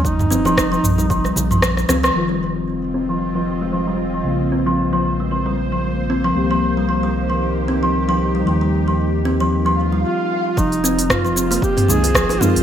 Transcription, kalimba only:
X:1
M:4/4
L:1/16
Q:"Swing 16ths" 1/4=114
K:Fm
V:1 name="Kalimba" clef=bass
z2 C F, z F,2 G, F, G, z F,3 C F, | F, G, z F,3 C F, z F,2 A, F, G, z F, | z2 C F, z F,2 A, F, G, z F,3 C F, | z F,2 G, F, G, z F,3 C F, z F,2 G, |
F, G, z F,3 C F, z F,2 G, z4 | F,2 C3 F, C B, z C E,2 F,2 C2 |]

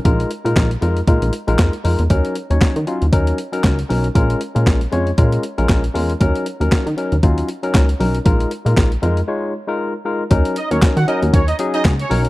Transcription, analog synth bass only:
X:1
M:4/4
L:1/16
Q:"Swing 16ths" 1/4=117
K:Ebm
V:1 name="Analog synth bass" clef=bass
B,,,2 z B,, B,,,2 F,,2 B,, B,,, z B,,, F,, z F,, _F,, | E,, z2 E,, z E, z E,, E,,2 z2 D,,2 C,,2 | B,,,2 z B,, B,,,2 F,,2 B,,2 z B,,, B,,,2 _F,,2 | E,, z2 E,, z E, z E,, E,,2 z2 D,,2 C,,2 |
B,,,2 z B,, B,,,2 F,,2 z8 | E,, z2 E,, E, E, z E,, E,,2 z2 D,,2 C,,2 |]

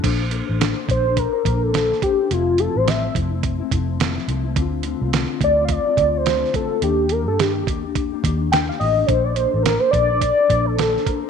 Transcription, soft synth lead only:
X:1
M:4/4
L:1/16
Q:"Swing 16ths" 1/4=106
K:Bblyd
V:1 name="Soft synth lead"
z6 c2 B3 A3 G2 | F2 A c e2 z8 z2 | z6 d3/2 f/2 d3 c3 A2 | G2 B A G2 z6 g f _e2 |
c d c2 B c d4- d A3 B2 |]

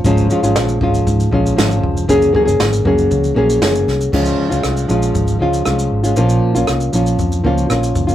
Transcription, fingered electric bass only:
X:1
M:4/4
L:1/16
Q:1/4=118
K:Db
V:1 name="Fingered electric bass" clef=bass
A,,,2 z A,,, B,,,2 A,,,2 A,,2 B,,,2 A,,,2 F,,,2 | G,,,2 z G,,, A,,,2 G,,,2 D,,2 B,,,2 G,,,2 C,,2 | D,,2 z D,, C,,2 B,,,2 A,,,2 D,,2 C,,2 A,,,2 | B,,,2 z B,,, C,,2 B,,,2 F,,2 D,,2 B,,,2 G,,,2 |]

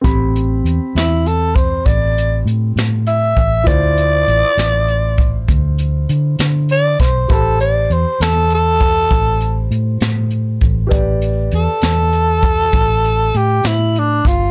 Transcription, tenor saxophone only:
X:1
M:12/8
L:1/8
Q:3/8=66
K:Am
V:1 name="Tenor saxophone"
z3 E A c d2 z2 e2 | d6 z4 d c | A d c A A4 z4 | z2 A6 G E D F |]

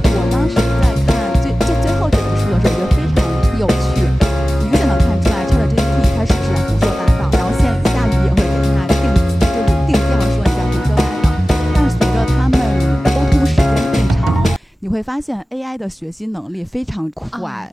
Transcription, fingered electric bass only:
X:1
M:4/4
L:1/16
Q:1/4=115
K:C#mix
V:1 name="Fingered electric bass" clef=bass
A,,,4 A,,,3 C,,2 z B,,, A,,, A,,,2 =G,,,2 | G,,,3 A,,,2 z ^B,,, D,, z2 G,,,2 B,,,2 B,,,2 | C,,4 C,,2 E,,3 z D,, C,, C,,2 E,,,2 | F,,,3 G,,,2 z A,,, C,, A,,,2 F,,,2 A,,,2 ^B,,,2 |
C,,4 C,,2 E,,3 z D,, C,, C,,2 A,,,2 | B,,,3 C,,2 z D,, F,, D,,2 A,,,2 B,,,2 ^B,,,2 | C,,4 C,,2 D,,2 C,,2 z B,,, B,,, z E,,,2 |]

